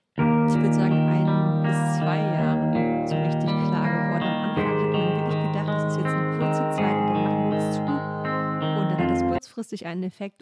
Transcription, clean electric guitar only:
0.18 2.01 D#2 soft
0.55 2.38 A#2 soft
0.91 2.00 D#3 soft
1.28 3.47 G3 soft
1.64 3.48 A#3 soft
2.02 3.10 D#3 soft
2.39 4.22 D#2 soft
2.75 4.57 A#2 soft
3.11 4.20 D#3 soft
3.48 4.60 G3 soft
3.85 4.58 A#3 soft
4.21 4.58 D#3 soft
4.57 6.41 G#2 soft
4.94 5.30 D#3 soft
5.31 6.40 D#3 soft
5.68 7.88 G#3 soft
6.05 8.24 C4 soft
6.42 7.14 D#3 soft
6.78 8.62 G#2 soft
7.15 7.51 D#3 soft
7.52 8.61 D#3 soft
7.88 9.38 G#3 soft
8.25 9.38 C4 soft
8.62 8.99 D#3 soft
8.99 9.38 F2 soft
9.35 9.38 C3 soft

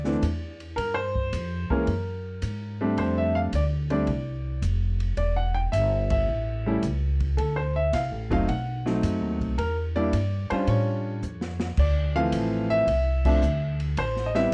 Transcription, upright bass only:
0.00 0.21 D2 medium
0.22 0.76 E2 medium
0.77 1.31 G2 medium
1.33 1.68 F2 medium
1.70 muted upright bass stroke soft
1.87 2.41 F#2 medium
2.42 2.96 G#2 medium
2.97 3.51 F2 medium
3.53 4.06 D2 medium
4.07 4.61 C2 medium
4.62 5.16 F1 medium
5.17 5.71 E1 medium
5.73 6.26 G1 medium
6.27 6.81 A1 medium
6.83 7.36 C#2 medium
7.37 7.91 D2 medium
7.93 8.11 C2 medium
8.11 8.29 A1 medium
8.30 8.47 F1 medium
8.48 9.01 B1 medium
9.03 9.21 F#2 medium
9.21 9.39 D#2 medium
9.39 9.56 B1 medium
9.58 10.11 E2 medium
10.13 10.48 G2 medium
10.51 muted upright bass stroke soft
10.67 11.21 A2 medium
11.23 11.76 F2 medium
11.77 12.31 D2 medium
12.32 12.86 A1 medium
12.87 13.41 C2 medium
13.42 13.95 D2 medium
13.97 14.51 A1 medium

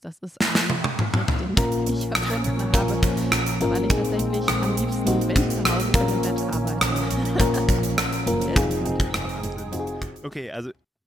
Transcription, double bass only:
1.57 1.78 A#1 medium
1.86 2.07 A#1 medium
2.15 2.36 A#1 medium
2.45 2.66 A#1 medium
2.74 2.95 A#1 medium
3.03 3.24 A#1 loud
3.32 3.53 A#1 medium
3.61 3.82 G#1 medium
3.90 4.11 A#1 medium
4.19 4.40 A#1 medium
4.49 4.69 A#1 medium
4.78 4.98 A#1 medium
5.07 5.28 A#1 medium
5.36 5.57 A#1 medium
5.65 5.86 A#1 medium
5.94 6.36 A#1 medium
6.52 6.73 A#1 medium
6.81 7.02 A#1 medium
7.10 7.31 A#1 medium
7.40 7.61 A#1 medium
7.69 7.90 A#1 medium
7.98 8.26 A#1 medium
8.27 8.48 F#1 medium
8.56 8.77 F1 loud
8.85 9.06 F1 medium
9.14 9.35 F1 medium
9.43 9.64 F1 medium
9.72 9.93 F1 loud
10.02 10.23 F1 medium
10.31 10.52 F1 medium
10.60 10.81 F#1 medium

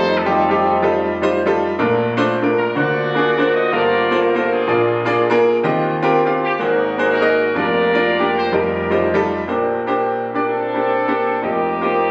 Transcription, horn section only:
0.00 0.16 D#4 medium
0.00 0.16 A4 medium
0.00 0.17 C5 loud
0.17 1.09 C4 medium
0.17 1.09 D#4 medium
0.17 0.84 A4 medium
2.58 2.75 A#4 medium
2.75 3.68 F4 medium
2.75 3.68 F#4 medium
2.75 3.54 D5 medium
3.54 3.72 D#5 loud
3.71 4.49 F4 medium
3.71 4.21 A#4 medium
3.71 4.21 D5 loud
4.22 4.51 A#4 medium
4.50 5.42 D4 medium
4.50 5.42 F4 medium
4.50 5.17 G#4 loud
6.44 6.60 G4 medium
6.60 7.08 D#4 medium
6.60 7.08 F#4 medium
6.60 7.09 A#4 medium
7.09 7.54 D#4 medium
7.09 7.54 F#4 medium
7.09 7.54 A#4 loud
7.57 8.50 F4 medium
7.57 8.49 A#4 medium
7.57 8.35 D5 loud
8.36 8.53 C5 loud
8.55 9.47 D#4 medium
8.55 9.47 G4 medium
8.55 9.28 A#4 medium
10.45 11.39 C4 medium
10.45 11.39 D4 medium
10.45 11.39 A4 medium
11.43 12.11 A#3 medium
11.43 12.11 D#4 medium
11.43 12.11 G4 loud

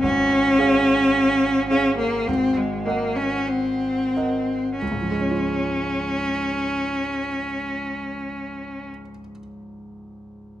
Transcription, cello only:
0.03 1.67 C#4 medium
1.70 1.98 C#4 medium
1.98 2.29 A#3 medium
2.28 2.58 C4 medium
2.56 2.87 G#3 medium
2.85 3.18 A#3 medium
3.16 3.50 C#4 medium
3.48 4.77 C4 medium
4.78 8.87 C#4 medium

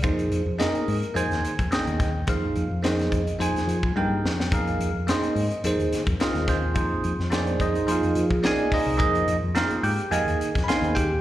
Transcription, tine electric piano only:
0.03 0.40 A#3 medium
0.03 0.41 D#4 medium
0.03 0.41 G#4 medium
0.03 0.56 C5 medium
0.58 0.96 A#3 medium
0.58 0.96 D#4 medium
0.58 0.96 G#4 medium
0.58 1.12 A#4 medium
0.58 0.96 D#5 medium
1.14 1.52 A#3 medium
1.14 1.52 D#4 medium
1.14 1.52 G#4 medium
1.14 1.53 C5 medium
1.14 1.68 G#5 medium
1.71 2.08 A#3 medium
1.71 2.08 D#4 medium
1.71 2.09 G#4 medium
1.71 2.09 D#5 medium
1.71 2.25 G5 medium
2.27 2.64 A#3 medium
2.27 2.64 D#4 medium
2.27 2.64 G#4 medium
2.27 2.65 C5 medium
2.27 2.81 F5 medium
2.83 3.20 A#3 medium
2.83 3.20 D#4 medium
2.83 3.21 G#4 medium
2.83 3.21 C5 medium
2.83 3.36 D#5 medium
3.39 3.76 A#3 medium
3.39 3.76 D#4 medium
3.39 3.77 G#4 medium
3.39 3.77 C5 medium
3.39 3.93 G#5 medium
3.96 4.32 A#3 medium
3.96 4.33 D#4 medium
3.96 4.33 G#4 medium
3.96 4.33 A#4 medium
3.96 4.49 G5 medium
4.51 4.88 A#3 medium
4.51 4.88 D#4 medium
4.51 4.89 G#4 medium
4.51 4.89 A#4 medium
4.51 5.05 F5 medium
5.07 5.44 A#3 medium
5.07 5.45 D#4 medium
5.07 5.45 G#4 medium
5.07 5.45 C5 medium
5.07 5.61 D#5 medium
5.65 6.01 A#3 medium
5.65 6.01 D#4 medium
5.65 6.01 G#4 medium
5.65 6.02 C5 medium
6.20 6.57 A#3 medium
6.20 6.57 D#4 medium
6.20 6.48 F4 medium
6.20 6.48 G#4 medium
6.20 6.48 C5 medium
6.20 6.57 D#5 medium
6.20 6.48 F5 medium
6.49 7.29 C4 medium
6.49 7.29 F4 medium
6.49 6.75 G#4 medium
6.49 6.75 C5 medium
6.75 7.12 A#3 medium
6.75 7.12 D#4 medium
6.75 7.13 G#4 medium
6.75 7.13 C5 medium
7.30 7.68 A#3 medium
7.30 7.61 D#4 medium
7.30 7.60 G#4 medium
7.30 7.60 C5 medium
7.30 7.60 D5 medium
7.35 7.61 D4 medium
7.61 7.86 D#4 medium
7.61 7.87 G#4 medium
7.61 7.87 C5 medium
7.61 7.88 D#5 medium
7.87 8.24 A#3 medium
7.87 8.24 D#4 medium
7.87 8.70 F4 medium
7.87 7.90 G#4 medium
7.87 8.25 C5 medium
7.91 8.43 G#4 medium
7.91 8.45 F5 medium
8.43 8.80 A#3 medium
8.43 8.72 D#4 medium
8.43 8.72 G#4 medium
8.43 8.81 D5 medium
8.43 8.72 D#5 medium
8.43 8.73 F5 medium
8.43 8.72 G#5 medium
8.73 8.96 D#4 medium
8.73 8.97 G#4 medium
8.73 9.53 C5 medium
8.73 8.98 D#5 medium
8.97 9.35 A#3 medium
8.97 9.36 D#4 medium
8.97 9.36 G#4 medium
8.97 9.36 D#5 medium
9.55 9.92 A#3 medium
9.55 9.92 D#4 medium
9.55 9.84 F4 medium
9.55 9.93 G#4 medium
9.55 9.93 A#4 medium
9.55 9.84 C5 medium
9.55 9.84 F5 medium
9.83 10.11 G4 medium
9.83 10.11 G5 medium
10.11 10.48 A#3 medium
10.11 10.49 D#4 medium
10.11 10.49 G#4 medium
10.11 10.93 D#5 medium
10.11 10.68 F5 medium
10.11 10.67 G#5 medium
10.64 10.68 B5 medium
10.68 11.05 A#3 medium
10.68 11.06 D#4 medium
10.68 11.06 G#4 medium
10.68 10.96 C5 medium
10.68 10.96 F5 medium
10.68 10.96 G#5 medium
10.68 10.96 C6 medium
10.95 11.20 G4 medium
10.95 11.20 G5 medium

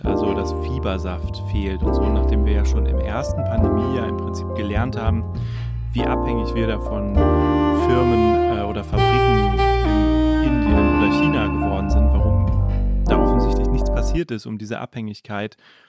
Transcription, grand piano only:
0.05 1.80 A#3 soft
0.05 1.83 D4 soft
0.05 1.84 D#4 soft
0.05 1.84 F4 soft
0.05 1.84 G4 soft
1.82 3.59 A#3 soft
1.82 3.58 C4 soft
1.82 3.60 D4 soft
1.82 3.60 E4 soft
1.87 3.61 G4 soft
2.72 3.14 A#4 soft
2.94 3.32 C5 soft
3.15 3.42 D5 soft
3.38 3.68 E5 soft
3.58 5.36 G#3 soft
3.58 5.36 C4 soft
3.58 5.37 D#4 soft
3.62 5.38 F4 soft
3.62 5.38 G4 soft
4.50 5.19 C5 soft
4.94 5.55 G#4 soft
5.98 7.14 A#3 soft
5.98 7.16 C4 soft
5.98 7.16 D4 soft
5.98 7.16 F4 soft
5.98 7.16 G#4 soft
6.28 6.85 A#4 soft
6.57 7.03 C5 soft
6.86 7.15 D5 soft
7.15 10.72 D#3 soft
7.15 10.71 A#3 soft
7.15 10.71 D5 soft
7.20 10.73 F4 soft
7.20 8.96 G4 medium
8.98 10.73 G4 soft
10.66 12.45 G#3 soft
10.66 12.47 C4 soft
10.72 12.48 D4 soft
10.72 12.49 F4 soft
10.78 12.51 G#4 soft
11.62 12.17 F5 soft
11.91 12.36 D5 soft
12.20 12.65 C5 soft
13.06 14.18 F3 soft
13.06 14.18 B3 soft
13.06 14.18 D4 soft
13.06 14.18 D#4 soft
13.12 14.18 G4 medium
13.37 14.06 B4 soft
13.81 14.18 D5 soft

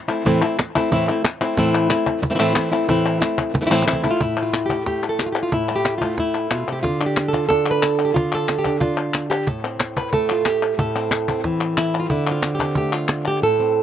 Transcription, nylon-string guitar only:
0.08 0.25 A3 soft
0.08 0.25 C4 soft
0.08 0.24 E4 medium
0.25 0.41 A2 medium
0.25 0.42 E3 medium
0.25 0.42 A3 medium
0.25 0.42 C4 medium
0.25 0.41 E4 medium
0.42 0.59 A3 soft
0.42 0.59 C4 soft
0.42 0.58 E4 soft
0.59 muted nylon-string guitar stroke medium
0.75 0.91 A3 soft
0.75 0.91 C4 medium
0.75 0.91 E4 medium
0.91 1.07 A2 medium
0.91 1.08 E3 medium
0.91 1.08 A3 loud
0.91 1.08 C4 medium
0.91 1.08 E4 medium
1.09 1.24 A3 soft
1.09 1.24 C4 soft
1.09 1.24 E4 medium
1.24 muted nylon-string guitar stroke medium
1.41 1.57 A3 soft
1.41 1.57 C4 soft
1.41 1.57 E4 medium
1.58 1.90 A2 medium
1.58 1.90 E3 medium
1.58 1.90 A3 medium
1.58 1.90 C4 medium
1.58 1.89 E4 medium
1.90 2.22 A3 soft
1.90 2.22 C4 medium
1.90 2.22 E4 medium
2.22 muted nylon-string guitar stroke medium
2.30 2.34 E3 soft
2.30 2.34 A3 medium
2.30 2.34 C4 medium
2.30 2.35 E4 medium
2.35 2.38 E3 medium
2.35 2.38 A3 medium
2.35 2.39 C4 medium
2.35 2.39 E4 medium
2.39 2.55 A2 medium
2.39 2.54 E3 medium
2.39 2.54 A3 medium
2.39 2.55 C4 medium
2.39 2.56 E4 medium
2.55 2.71 E3 medium
2.55 2.72 A3 medium
2.55 2.72 C4 medium
2.55 2.70 E4 medium
2.72 2.88 A3 soft
2.72 2.88 C4 soft
2.72 2.88 E4 medium
2.88 3.21 A2 medium
2.88 3.21 E3 medium
2.88 3.21 A3 medium
2.88 3.21 C4 medium
2.88 3.19 E4 medium
3.21 3.53 A3 soft
3.21 3.54 C4 soft
3.21 3.53 E4 medium
3.54 muted nylon-string guitar stroke medium
3.61 3.64 E3 soft
3.61 3.65 A3 soft
3.61 3.65 C4 medium
3.61 3.66 E4 soft
3.66 3.69 E3 medium
3.66 3.70 A3 medium
3.66 3.70 C4 medium
3.66 3.70 E4 medium
3.70 3.86 A2 medium
3.70 3.86 E3 medium
3.70 3.86 A3 medium
3.70 3.87 C4 medium
3.70 3.87 E4 medium
3.87 4.03 E3 soft
3.87 4.03 A3 soft
3.87 4.04 C4 medium
3.87 4.03 E4 medium
4.04 4.21 A3 soft
4.04 4.10 C4 soft
4.04 4.20 E4 medium
4.11 4.21 F4 medium
4.20 5.52 A2 medium
4.20 4.76 E4 medium
4.38 4.70 A3 soft
4.43 4.64 F4 medium
4.66 4.86 G4 medium
4.70 4.86 A3 soft
4.86 5.71 A3 medium
4.86 5.09 G4 medium
5.09 5.21 A4 medium
5.21 5.26 G4 medium
5.26 5.31 F4 medium
5.32 5.42 G4 medium
5.43 5.53 F4 medium
5.53 6.51 A2 medium
5.53 6.08 E4 medium
5.71 6.03 A3 soft
5.76 5.97 G4 medium
5.98 6.19 F4 medium
6.03 6.18 A3 soft
6.19 6.84 A3 soft
6.19 6.85 E4 medium
6.51 6.67 B2 soft
6.51 6.72 F4 medium
6.68 6.84 C3 soft
6.72 6.82 G4 medium
6.83 8.14 D3 medium
6.83 7.05 F4 medium
7.01 7.49 D4 soft
7.06 7.33 G4 medium
7.28 7.47 A4 medium
7.34 8.04 F4 soft
7.49 8.14 D4 medium
7.49 7.71 A4 medium
7.71 7.82 B4 medium
7.82 8.33 A4 medium
8.05 8.14 G4 medium
8.14 9.47 D3 medium
8.14 8.58 F4 medium
8.35 8.91 A4 medium
8.59 8.80 G4 medium
8.67 8.81 D4 soft
8.80 9.46 D4 medium
8.80 9.30 F4 medium
9.30 9.47 G4 medium
9.47 10.77 A2 medium
9.47 9.96 A4 medium
9.64 10.96 C4 soft
9.98 10.13 B4 medium
10.13 11.44 A3 soft
10.13 10.63 A4 medium
10.31 10.47 F4 medium
10.47 10.95 G4 medium
10.78 12.10 A2 medium
10.78 11.77 A4 medium
10.96 11.29 C4 soft
11.29 12.14 C4 soft
11.45 12.08 E3 medium
11.78 11.99 E4 medium
12.00 12.10 F4 medium
12.11 13.42 D3 medium
12.11 12.31 E4 medium
12.29 12.60 C4 soft
12.29 12.54 F4 medium
12.55 12.76 G4 medium
12.61 13.59 C4 soft
12.77 13.83 A3 medium
12.77 12.93 G4 medium
12.93 13.25 F4 medium
13.28 13.43 G4 medium
13.42 13.83 A2 medium
13.42 13.83 A4 medium
13.60 13.83 C4 soft

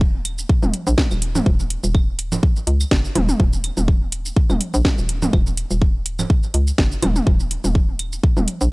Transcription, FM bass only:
0.00 0.44 D#1 medium
0.63 0.70 D#1 loud
0.87 0.95 A#1 loud
1.11 1.41 D#1 medium
1.46 1.77 D#1 loud
1.84 2.38 D#1 medium
2.67 2.85 C#2 medium
2.91 3.09 F#1 medium
3.15 3.33 D#1 loud
3.40 3.71 D#1 loud
3.77 4.31 D#1 medium
4.50 4.57 D#1 loud
4.74 4.82 A#1 loud
4.98 5.28 D#1 medium
5.33 5.64 D#1 loud
5.71 6.25 D#1 medium
6.54 6.72 C#2 medium
6.78 6.96 F#1 medium
7.02 7.20 D#1 loud
7.27 7.58 D#1 medium
7.64 8.18 D#1 medium
8.37 8.45 D#1 loud
8.61 8.69 A#1 loud

